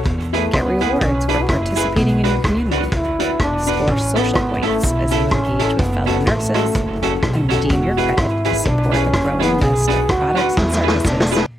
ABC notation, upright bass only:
X:1
M:4/4
L:1/8
Q:"Swing" 1/4=126
K:Emix
V:1 name="Upright bass" clef=bass
E,,2 C,,2 B,,,2 F,,,2 | B,,,2 C,,2 D,,2 E,,,2 | A,,,2 G,,,2 B,,,2 A,,,2 | F,,,2 A,,,2 F,,,2 B,,,2 |
E,,,2 G,,,2 B,,,2 F,,,2 | B,,,2 D,,2 E,,2 E,,,2 |]